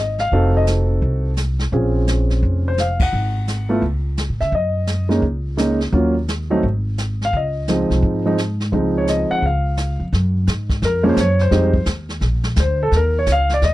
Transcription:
Already playing: G#1
0.00 D#5
0.18 F5, snare
0.31 F1 C4 D#4 F#4 A4, brush sweep, kick
0.57 D#5
0.67 snare, hi-hat pedal
1.02 C2, brush sweep, kick
1.37 snare, hi-hat pedal
1.59 snare
1.72 A#1 C4 C#4 F4 G#4, brush sweep, kick
2.07 snare, hi-hat pedal
2.30 snare
2.42 F1, brush sweep, kick
2.68 C5
2.78 F5, snare, hi-hat pedal
3.00 F#5, kick, ride
3.12 G#1, brush sweep
3.47 snare, hi-hat pedal
3.69 A3 B3 E4 F4
3.82 C#2, brush sweep, kick
4.17 snare, hi-hat pedal
4.29 A2
4.40 C#3 E5, snare
4.52 F#2 D#5, brush sweep, kick
4.87 snare, hi-hat pedal
5.09 G#3 A#3 C#4 D#4, snare
5.22 C#2, brush sweep, kick
5.57 G#3 A#3 C#4 D#4, snare, hi-hat pedal
5.80 snare
5.92 D#2 F#3 A#3 C#4 F4, brush sweep, kick
6.28 snare, hi-hat pedal
6.50 F#3 A3 C4 D#4
6.63 G#1, brush sweep, kick
6.98 snare, hi-hat pedal
7.21 F5, snare
7.33 C#2 D#5, brush sweep, kick
7.68 F3 G#3 C4 D#4, snare, hi-hat pedal
7.90 C2, snare
8.02 G#2, brush sweep, kick
8.26 F3 G#3 C4 D#4
8.38 snare, hi-hat pedal
8.60 snare
8.72 C#2 F3 G#3 C4 D#4, brush sweep, kick
8.98 C#5
9.07 D#5, snare, hi-hat pedal
9.31 F#5
9.42 C#2 F5, brush sweep, kick
9.77 snare, hi-hat pedal
10.00 F2
10.13 F#2, brush sweep, kick, snare
10.47 G#2, kick, snare, hi-hat pedal
10.70 kick, snare
10.82 F2 A#4, brush sweep, kick, snare
11.03 F3 G#3 A#3 C#4
11.09 C5
11.17 F#2 C#5, kick, snare, hi-hat pedal
11.39 C5, snare
11.51 F2 G3 G#3 C4 D#4, brush sweep, kick, snare
11.74 kick
11.86 D#2, kick, snare, hi-hat pedal
12.09 snare
12.21 A#1, brush sweep, kick, snare
12.44 snare
12.56 D2, kick, snare, hi-hat pedal
12.60 C5
12.83 A4
12.92 D#2, brush sweep, kick, snare
12.96 A#4
13.19 C#5
13.26 C#2, kick, snare, hi-hat pedal
13.32 F5
13.49 snare
13.54 D5
13.62 D#2 D#5, brush sweep, kick, snare

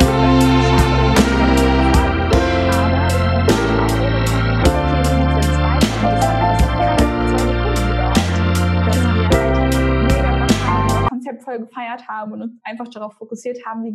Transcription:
Already playing: F4
0.00 C2 C3 A3 C4 F4 G4 A4, kick, closed hi-hat
0.08 A4
0.41 closed hi-hat
0.78 kick, closed hi-hat
1.15 C2 C3 E3 G3 A#3 C4 E4 G4 A4 A#4, snare, clap, closed hi-hat
1.20 E4 G4
1.25 A#4
1.57 closed hi-hat
1.94 E1, kick, closed hi-hat
2.30 F1 F3 A3 C4 E4 F4 A#4 C5 E5, kick, crash
2.40 C5
2.72 closed hi-hat
3.10 closed hi-hat
3.48 A1 A2 G3 A3 C#4 E4 G4 A4 A#4, snare, closed hi-hat
3.56 A#4
3.89 closed hi-hat
4.26 closed hi-hat
4.63 D2 D3 F3 C4 D4 F4 A4, kick, closed hi-hat
4.68 C5
4.74 D5
5.04 closed hi-hat
5.42 closed hi-hat
5.81 A1, snare, closed hi-hat
6.03 D5 F5
6.22 E5 G5, closed hi-hat
6.41 F5 A5
6.59 kick, closed hi-hat
6.79 D5 F5
6.97 A#1 A#2 A#3 D4 F4 A4, kick, closed hi-hat
7.01 D5
7.38 closed hi-hat
7.76 closed hi-hat
8.15 F2, snare, closed hi-hat
8.55 closed hi-hat
8.93 closed hi-hat
9.30 C2 C3 E3 G3 C4 E4 G4 A#4, kick, closed hi-hat
9.34 E5
9.72 closed hi-hat
10.10 kick, closed hi-hat
10.48 G1, snare, closed hi-hat
10.68 A5 C6
10.89 closed hi-hat

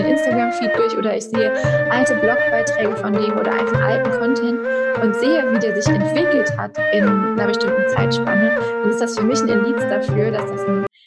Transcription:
0.00 D#4 D#5
0.31 F4 F5
0.63 D#5
0.74 A3 A4, darbuka tek
1.34 C4 C5, darbuka tek
1.57 D#5
1.64 D4 D5, darbuka dum
1.73 D4
1.78 D4
1.85 D4
1.95 D4, darbuka tek
2.02 D4
2.09 D4
2.17 D4
2.23 D4
2.30 D4
2.38 D4, darbuka ka
2.47 D4
2.52 D4, darbuka ka
2.60 D4
2.67 D4
2.82 G3, darbuka tek
2.86 G4
2.92 A4
2.97 G3 G4
3.14 A3 A4, darbuka tek
3.22 darbuka ka
3.29 darbuka tek
3.37 darbuka ka
3.44 A#4, darbuka tek
3.52 darbuka ka
3.59 darbuka tek
3.67 darbuka ka
3.74 C4 C5, darbuka dum
4.05 A#3 A#4, darbuka tek
4.65 C5
4.95 A#3 A#4, darbuka tek
5.24 C5
5.55 D5, darbuka tek
5.85 D#4 D#5, darbuka dum
5.90 D5
5.99 D#4 D#5
6.08 D#5
6.16 D4 D5, darbuka tek
6.75 D#4 D#5
7.06 A3 A4, darbuka tek
7.37 A#3 A#4
7.68 C5, darbuka tek
7.92 C4
7.97 A#3 A#4, darbuka dum
8.26 D5, darbuka tek
8.57 A#3 A#4
9.16 A3 A4, darbuka tek
9.22 G4
9.30 A3 A4
9.48 A#3 A#4
9.77 C4 C5, darbuka tek
10.08 G3 G4, darbuka dum
10.17 G3
10.24 G3
10.31 G3
10.39 G3, darbuka tek
10.47 G3
10.53 G3
10.58 G3
10.67 G3
10.75 G3
10.83 G3, darbuka ka

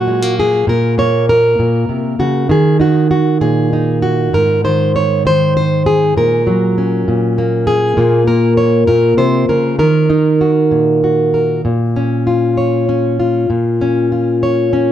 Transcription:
Already playing: A#2 F#3 F#4
0.07 G#3
0.22 A#3
0.40 G#4
0.67 A#2 A#4
0.98 A#3 C#5
1.29 A#4
1.59 A#2
1.89 C3
2.19 C#3 F#4
2.49 D#3 G#4
2.80 D#4 F#4
3.11 F#4
3.41 A#2 G#4
3.73 D#4
4.02 F#4
4.33 G#2 A#4
4.64 D#3 C5
4.96 C#5
5.25 D#3 C5
5.57 C5
5.86 G#4
6.17 A#2 A#4
6.47 F#3
6.78 C#4
7.08 A#2
7.38 A#3
7.67 G#4
7.97 A#2 A#3 F4
8.27 A#3 A#4
8.57 C#5
8.87 A#2 A#4
9.17 C3 C5
9.49 C#3 A#4
9.79 D#3 A#4
10.10 D#4
10.41 F#4
10.71 A#2
11.04 F#4
11.34 A#4
11.65 A#2
11.96 C#4
12.27 F4
12.57 C#5
12.89 C#4
13.20 F4
13.50 A#2
13.81 C#4
14.12 F4
14.43 C#5
14.73 C#4

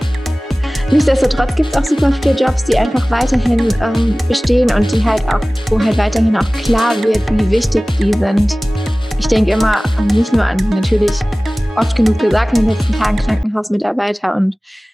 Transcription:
Already playing: D#4 G#4 C#5 F#5
0.01 kick, snare, closed hi-hat
0.14 percussion blips
0.26 D#2 D#4, closed hi-hat, percussion blips
0.51 A#1, kick, closed hi-hat
0.63 C#4
0.75 D#1, closed hi-hat
0.88 snare, mid tom
0.99 D#4, kick, snare, closed hi-hat, percussion blips
1.13 snare
1.24 D#1, closed hi-hat, percussion blips
1.37 D#1 C#4
1.49 kick, closed hi-hat, percussion blips
1.62 snare
1.73 D#1 D#4, closed hi-hat
1.86 snare, percussion blips
1.97 kick, snare, closed hi-hat
2.11 C#4
2.22 D#2, snare, closed hi-hat, percussion blips
2.47 A#1 D#4, kick, closed hi-hat
2.72 D#1, closed hi-hat, percussion blips
2.85 C#4
2.96 kick, snare, closed hi-hat
3.21 D#1 D#4, snare, closed hi-hat
3.34 D#1, mid tom, percussion blips
3.46 kick, closed hi-hat, percussion blips
3.59 C#4, snare, percussion blips
3.70 D#1, closed hi-hat, mid tom
3.95 D#4, kick, snare, closed hi-hat
4.19 D#2, closed hi-hat, percussion blips
4.32 C#4
4.44 A#1, kick, closed hi-hat, percussion blips
4.69 D#1 D#4, closed hi-hat
4.82 snare, mid tom
4.93 kick, snare, closed hi-hat
5.06 C#4, snare
5.17 D#1, closed hi-hat, percussion blips
5.31 D#1, percussion blips
5.42 D#4, kick, closed hi-hat, percussion blips
5.55 snare, closed hi-hat
5.67 D#1, closed hi-hat, mid tom, percussion blips
5.80 C#4, snare
5.91 kick, snare, closed hi-hat
6.16 D#2 D#4, closed hi-hat, percussion blips
6.41 A#1, kick, snare, closed hi-hat
6.53 C#4, snare, closed hi-hat
6.65 D#1, snare, closed hi-hat
6.78 snare, closed hi-hat
6.90 D#4, snare, closed hi-hat
7.03 A#3, percussion blips
7.14 A#1 D#4, snare, closed hi-hat, mid tom
7.27 D#1 D#4, mid tom, percussion blips
7.39 D#4, kick, closed hi-hat, percussion blips
7.52 snare
7.64 D#1, closed hi-hat, mid tom
7.77 D#4
7.88 kick, snare, closed hi-hat
8.01 percussion blips
8.13 D#2 D#4, closed hi-hat, percussion blips
8.37 A#1, kick, closed hi-hat
8.50 D#4
8.62 D#1, closed hi-hat
8.75 snare, mid tom
8.86 D#4, kick, snare, closed hi-hat, percussion blips
8.92 G#5
9.00 snare
9.10 D#1, closed hi-hat, percussion blips
9.24 D#1 D#4
9.36 kick, closed hi-hat, percussion blips
9.49 snare
9.60 D#1 D#4, closed hi-hat
9.73 snare, percussion blips
9.85 kick, snare, closed hi-hat
9.98 D#4
10.09 D#2, snare, closed hi-hat, percussion blips
10.34 A#1 D#4, kick, closed hi-hat
10.59 D#1, closed hi-hat, percussion blips
10.72 D#4
10.83 kick, snare, closed hi-hat
11.08 D#1 D#4, snare, closed hi-hat
11.21 D#1, mid tom, percussion blips
11.32 kick, closed hi-hat, percussion blips
11.45 D#4, snare, percussion blips
11.57 D#1, closed hi-hat, mid tom
11.81 D#4, kick, snare, closed hi-hat
12.06 D#2, closed hi-hat, percussion blips
12.19 D#4
12.31 A#1, kick, closed hi-hat, percussion blips
12.55 D#1 D#4, closed hi-hat
12.68 snare, mid tom
12.80 kick, snare, closed hi-hat
12.93 D#4, snare
13.05 D#1, closed hi-hat, percussion blips
13.18 D#1, percussion blips
13.29 D#4, kick, closed hi-hat, percussion blips

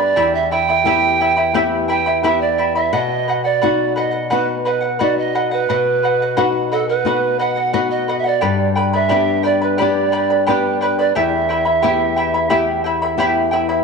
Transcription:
Already playing: G2 B3 D4 G4 D5
0.00 B4 D5 B5
0.16 E2 E4 G4 E5 G5 B5
0.35 E5
0.51 E4 E5 G5 B5
0.69 E4 E5 B5
0.85 B3 E4 G4 E5 G5 B5
1.20 E4 E5 G5 B5
1.37 E4 E5 B5
1.54 B3 E4 G4 E5 G5 B5
1.88 E4 E5 G5 B5
2.06 E4 E5 B5
2.23 B3 E4 G4 E5 G5 B5
2.41 D5
2.58 E4 E5 G5 B5
2.75 E4 E5 B5
2.93 B2 B4 D#5 F#5
3.28 B4 D#5 F#5
3.44 D5 D#5 F#5
3.62 B3 D#4 F#4 B4 F#5
3.96 B4 D#5 F#5
4.11 D#5 F#5
4.30 B3 D#4 F#4 B4 D#5 F#5
4.65 B4 D#5 F#5
4.81 D#5 F#5
4.99 B3 D#4 F#4 B4 D5 D#5 F#5
5.18 D#5
5.35 B4 D#5 F#5
5.51 B4 D#5 F#5
5.69 B2 B4 D#5 F#5
6.03 B4 D#5 F#5
6.22 D#5 F#5
6.37 B3 D#4 F#4 B4 D#5 F#5
6.72 A4 B4 D#5 F#5
6.89 B4 D#5 F#5
7.05 B3 D#4 F#4 B4 D#5 F#5
7.39 B4 D#5 F#5
7.56 D#5 F#5
7.73 B3 D#4 F#4 B4 D#5 F#5
7.90 D#5
8.08 B4 D#5 F#5
8.18 E5
8.24 D5 D#5 F#5
8.41 G2 G4 B4 D5 G5 B5
8.76 B4 D5 G5 B5
8.93 B4 D5 E5 B5
9.09 B3 D4 G4 B4 D5 G5 B5
9.43 B4 D5 G5 B5
9.62 B4 D5 B5
9.78 B3 D4 G4 B4 D5 G5 B5
10.12 B4 D5 G5 B5
10.30 B4 D5 B5
10.47 B3 D4 G4 B4 D5 G5 B5
10.81 B4 D5 G5 B5
10.99 B4 D5 B5
11.15 E2 E4 G4 E5 G5 B5
11.49 E4 E5 G5 B5
11.65 E4 E5 B5
11.82 B3 E4 G4 E5 G5 B5
12.16 E4 E5 G5 B5
12.34 E4 E5 B5
12.50 B3 E4 G4 E5 G5 B5
12.84 E4 E5 G5 B5
13.02 E4 E5 B5
13.18 B3 E4 G4 E5 G5 B5
13.51 E4 E5 G5 B5
13.69 E4 E5 B5

